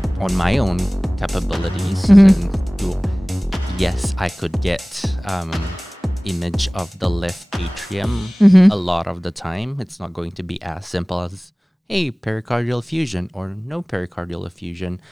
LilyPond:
<<
  \new Staff \with { instrumentName = "Detuned saw bass" } { \clef bass \time 4/4 \key fis \phrygian \tempo 4 = 120 fis,,16 fis,16 fis,,16 fis,,16 fis,,16 fis,,16 fis,,16 fis,,16 fis,16 fis,,16 fis,,16 fis,,16 fis,16 fis,16 fis,16 fis,16 | fis,,16 fis,,16 fis,,16 fis,,16 fis,,16 fis,,16 fis,,16 fis,,16 fis,16 fis,,16 fis,16 e,,16 cis,16 b,,16 b,,16 b,,16 | r1 | r1 |
r1 | r1 | }
  \new DrumStaff \with { instrumentName = "Drums" } \drummode { \time 4/4 <hh bd>8 hho16 hh16 <hh bd>16 hh16 hho16 hh16 <hh bd>8 hho16 hh16 <hc hh bd>16 hh16 hho16 hh16 | <hh bd>8 hho16 hh16 <hh bd>16 hh16 hho16 hh16 <hh bd>8 hho16 hh16 <hc hh bd>16 hh16 hho16 hh16 | <hh bd>8 hho16 hh16 <hh bd>16 hh16 hho16 hh16 <hh bd>8 hho16 hh16 <hc hh bd>16 hh16 hho16 hh16 | <hh bd>16 hh16 hho16 hh16 <hh bd>16 hh16 hho16 hh16 <hh bd>8 hho16 hh16 <hc hh bd>16 hh16 hho16 hh16 |
<cymc bd>4 r4 r4 r4 | r4 r4 r4 r4 | }
>>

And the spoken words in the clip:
on my own capabilities. And do yes, I could get um, image of the left atrium a lot of the time. It's not going to be as simple as hey pericardial effusion or no pericardial effusion.